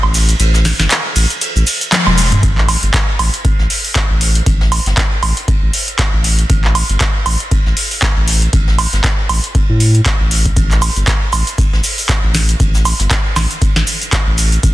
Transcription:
0.03 A1, high woodblock
0.14 open hi-hat, ride, shaker
0.29 closed hi-hat, shaker
0.40 A1, closed hi-hat, ride, shaker
0.54 snare, shaker
0.65 snare, open hi-hat, ride, shaker
0.79 G1, snare, closed hi-hat, shaker
0.90 snare, clap, closed hi-hat, ride, shaker
1.15 A1, open hi-hat, ride, shaker
1.30 closed hi-hat, shaker
1.41 closed hi-hat, ride, shaker
1.56 A1, shaker
1.67 open hi-hat, ride, shaker
1.81 closed hi-hat, shaker
1.92 snare, clap, closed hi-hat, high tom, ride, shaker
2.07 E1, high tom, high woodblock
2.18 open hi-hat, ride, shaker
2.32 closed hi-hat, mid tom, shaker
2.42 A1, kick, closed hi-hat, ride
2.58 clap, ride
2.69 open hi-hat, ride, high woodblock
2.83 G1, closed hi-hat, ride
2.94 kick, snare, clap, closed hi-hat
3.19 A1, open hi-hat, ride, high woodblock
3.34 closed hi-hat
3.44 kick, closed hi-hat, ride
3.59 A1, snare
3.70 open hi-hat, ride
3.85 open hi-hat
3.95 kick, snare, clap, closed hi-hat
4.10 A1
4.21 open hi-hat, ride
4.35 closed hi-hat
4.46 A1, kick, closed hi-hat, ride
4.61 snare
4.71 open hi-hat, ride, high woodblock
4.86 G1, snare, closed hi-hat
4.97 kick, snare, clap, closed hi-hat, ride
5.23 A1, open hi-hat, ride, high woodblock
5.37 closed hi-hat
5.48 kick, closed hi-hat, ride
5.62 A1
5.73 open hi-hat, ride
5.88 closed hi-hat
5.99 kick, snare, clap, closed hi-hat
6.13 A1
6.24 open hi-hat, ride
6.39 closed hi-hat
6.49 A1, kick, closed hi-hat, ride
6.63 clap, ride
6.75 open hi-hat, ride, high woodblock
6.89 G1, closed hi-hat, ride
7.00 kick, snare, clap, closed hi-hat
7.26 A1, open hi-hat, ride, high woodblock
7.40 closed hi-hat
7.51 kick, closed hi-hat, ride
7.66 A1, snare
7.77 open hi-hat, ride
7.91 open hi-hat
8.02 kick, snare, clap, closed hi-hat
8.17 A1
8.27 open hi-hat, ride
8.42 closed hi-hat
8.53 A1, kick, closed hi-hat, ride
8.68 snare
8.78 open hi-hat, ride, high woodblock
8.93 G1, snare, closed hi-hat
9.04 kick, snare, clap, closed hi-hat, ride
9.29 A1, open hi-hat, ride, high woodblock
9.44 closed hi-hat
9.55 kick, closed hi-hat, ride
9.69 A2
9.79 open hi-hat, ride
9.95 closed hi-hat
10.05 kick, snare, clap, closed hi-hat, ride
10.20 A1
10.31 open hi-hat, ride
10.45 kick, closed hi-hat
10.56 A1, kick, closed hi-hat, ride, shaker
10.71 clap, ride, shaker
10.82 open hi-hat, ride, high woodblock, shaker
10.96 G1, closed hi-hat, ride, shaker
11.07 kick, snare, clap, closed hi-hat, shaker
11.33 A1, open hi-hat, ride, high woodblock, shaker
11.47 closed hi-hat, shaker
11.58 kick, closed hi-hat, ride, shaker
11.73 A1, snare
11.84 open hi-hat, ride, shaker
11.98 open hi-hat, shaker
12.09 kick, snare, clap, closed hi-hat, shaker
12.24 A1
12.35 snare, open hi-hat, ride, shaker
12.49 closed hi-hat, shaker
12.60 A1, kick, closed hi-hat, ride, shaker
12.75 snare, shaker
12.85 open hi-hat, ride, high woodblock, shaker
12.99 G1, snare, closed hi-hat, shaker
13.11 kick, snare, clap, closed hi-hat, ride, shaker
13.36 A1, snare, open hi-hat, high woodblock, shaker
13.51 closed hi-hat, shaker
13.61 kick, closed hi-hat, ride, shaker
13.76 A1, snare
13.86 open hi-hat, ride, shaker
14.01 closed hi-hat, shaker
14.12 kick, snare, clap, closed hi-hat, ride, shaker
14.27 A1
14.38 open hi-hat, ride, shaker
14.52 closed hi-hat, shaker
14.63 A1, kick, closed hi-hat, ride, shaker

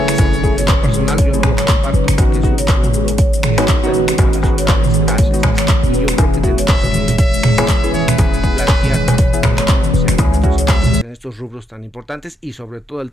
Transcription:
Already playing: F#1 C#3 F#3 A3 E4 G#4 C#5
0.08 finger snap, closed hi-hat, shaker
0.18 F#1 A3 C#4 D#4 E4 G#4, kick, closed hi-hat, darbuka tek, shaker
0.34 shaker
0.43 A3 E4 G#4, kick, shaker
0.58 C#5, closed hi-hat, shaker
0.68 kick, clap, closed hi-hat, darbuka ka, darbuka tek, shaker
0.83 G#3, mid tom, shaker
0.93 G#4, shaker
1.08 closed hi-hat, darbuka ka, shaker
1.18 C#5, kick, closed hi-hat, shaker
1.33 A3 E4 G#4, shaker
1.43 G#4, finger snap, kick, mid tom, darbuka ka, darbuka tek, shaker
1.58 C#5, finger snap, clap, closed hi-hat, shaker
1.68 kick, clap, closed hi-hat, shaker
1.83 C#4, shaker
1.94 F#1 B4, shaker
2.08 F#1, finger snap, closed hi-hat, shaker
2.18 G#1 D#3 G#3 B3 C#4 D#4 F#4, kick, closed hi-hat, darbuka tek, shaker
2.34 shaker
2.43 B3 D#4 F#4 G#4, kick, shaker
2.58 C#5, closed hi-hat, shaker
2.68 kick, clap, closed hi-hat, darbuka ka, darbuka tek, shaker
2.83 G#3, mid tom, shaker
2.94 G#4, shaker
3.08 closed hi-hat, shaker
3.18 C#5, kick, closed hi-hat, shaker
3.33 shaker
3.43 G#4, finger snap, mid tom, shaker
3.58 B3 D#4 F#4 C#5, finger snap, closed hi-hat, darbuka tek, shaker
3.68 kick, clap, closed hi-hat, shaker
3.83 B3 C#4 D#4 F#4, shaker
3.93 B4, shaker
4.08 finger snap, closed hi-hat, shaker
4.18 G#1 B3 C#4 D#4 F#4, kick, closed hi-hat, darbuka tek, shaker
4.33 closed hi-hat, shaker
4.43 B3 D#4 F#4 G#4, kick, darbuka ka, shaker
4.58 C#5, closed hi-hat, shaker
4.68 kick, clap, closed hi-hat, darbuka ka, darbuka tek, shaker
4.83 G#3, mid tom, shaker
4.94 G#4, shaker
5.08 closed hi-hat, darbuka ka, shaker
5.18 C#5, kick, closed hi-hat, shaker
5.33 B3 D#4 F#4, shaker
5.43 G#4, finger snap, kick, mid tom, darbuka ka, darbuka tek, shaker
5.58 C#5, finger snap, clap, closed hi-hat, shaker
5.68 kick, clap, closed hi-hat, shaker
5.83 D#1 C#4, shaker
5.94 B4, shaker
6.08 finger snap, closed hi-hat, shaker
6.18 E1 B2 E3 B3 E4 G#4, kick, closed hi-hat, darbuka tek, high conga, shaker
6.34 shaker
6.43 B3 E4 F#4 G#4, kick, muted conga, shaker
6.58 C#5, closed hi-hat, shaker
6.68 E5, kick, clap, closed hi-hat, darbuka ka, muted conga, darbuka tek, shaker
6.83 G#3, mid tom, low conga, shaker
6.94 G#4, muted conga, high conga, shaker
7.08 closed hi-hat, low conga, shaker
7.18 C#5 E5, kick, closed hi-hat, shaker
7.33 muted conga, shaker
7.43 G#4, finger snap, mid tom, low conga, shaker
7.58 B3 E4 G#4 C#5, finger snap, closed hi-hat, muted conga, darbuka tek, high conga, shaker
7.68 kick, clap, closed hi-hat, shaker
7.83 B3 C#4 E4 G#4, muted conga, shaker
7.93 B4 C#5, high conga, shaker
8.08 B4, finger snap, closed hi-hat, muted conga, high conga, low conga, shaker
8.18 E1 B3 C#4 E4 F#4 G#4, kick, closed hi-hat, high conga, darbuka tek, shaker
8.34 shaker
8.44 B3 E4 G#4, kick, muted conga, shaker
8.58 C#5, closed hi-hat, shaker
8.68 kick, clap, closed hi-hat, darbuka ka, muted conga, darbuka tek, shaker
8.83 G#3, mid tom, low conga, shaker
8.93 G#4, muted conga, high conga, shaker
9.07 closed hi-hat, darbuka ka, low conga, shaker
9.18 C#5, kick, closed hi-hat, shaker
9.33 B3 E4 G#4, muted conga, shaker
9.43 G#4, finger snap, kick, mid tom, darbuka ka, high conga, darbuka tek, low conga, shaker
9.58 C#5, finger snap, clap, closed hi-hat, muted conga, shaker
9.68 kick, clap, closed hi-hat, shaker
9.83 C#4, muted conga, high conga, shaker
9.94 E1 B4, shaker
10.08 E1, finger snap, closed hi-hat, muted conga, shaker
10.18 C#2 C#3 E3 C#4 E4 G#4, kick, closed hi-hat, darbuka tek, high conga, shaker
10.34 shaker
10.43 C#4 E4 F#4 G#4, kick, muted conga, shaker
10.58 C#5, closed hi-hat, shaker
10.68 E5, kick, clap, closed hi-hat, darbuka ka, muted conga, darbuka tek, shaker
10.83 G#3, mid tom, low conga, shaker
10.93 G#4, muted conga, high conga, shaker

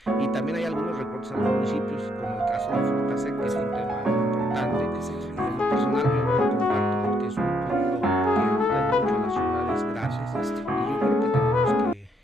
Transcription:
0.06 A2 A3 B3 F#4 C#5
0.72 E4 G#4 A4
1.34 G#2 G#3
1.40 A#3 F#4
1.46 C5
2.23 F#5
2.39 F5
2.55 D#5
2.69 C#3 G#3 B3 E4
2.75 C#5
3.38 G#3 C#4 B4
3.55 E5
3.73 F#5
3.90 G#5
4.05 B2 F#3 A3 D4 C#5
4.39 A5
4.51 F#5
4.61 D5
4.69 E2 E3 G#3
4.73 F#4 D5
5.37 A1 F#4
5.59 G#4
5.71 G#3 A3 B3 C#4 F#4
5.93 A4
6.04 E1
6.26 B4
6.38 G#3 A3 B3 C#4 F#4 G#4
6.60 F#4
6.70 G#2
7.04 G#3 B3 F#4
7.37 C#2 F3
7.70 B3 C#4 D4 F4
8.01 F#2 F#3 F4 F#4
8.25 G#4
8.36 G#3 A3 E4 F#4
8.58 A4
8.69 C#2
8.92 B4
9.02 G#3 A3 E4 F#4 G#4
9.25 F#4
9.36 E2
9.68 G#3 D4 E4
10.02 B1
10.34 G#3 D4 E4
10.65 A1 E4 F#4
10.87 G#4
11.01 G#3 A3 B3 C#4
11.20 A4
11.34 E1
11.53 B4
11.65 G#3 A3 B3 C#4 G#4
11.86 F4

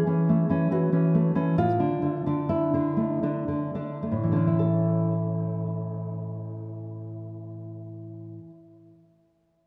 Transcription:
Already playing: G#4
0.07 E3 C#4
0.29 A3
0.50 E3 C#4
0.71 E3 F#4
0.92 E3 C#4
1.15 A3
1.35 E3 C#4
1.58 A2 F4
1.79 D3 D4
2.02 D3
2.26 D3 D4
2.49 E4
2.74 D3 D4
2.97 A3
3.23 D3 D4
3.48 D3
3.75 D3 D4
4.03 A3
4.12 A2
4.23 E3
4.32 D3 C#4 D4
4.47 E4
4.59 A4

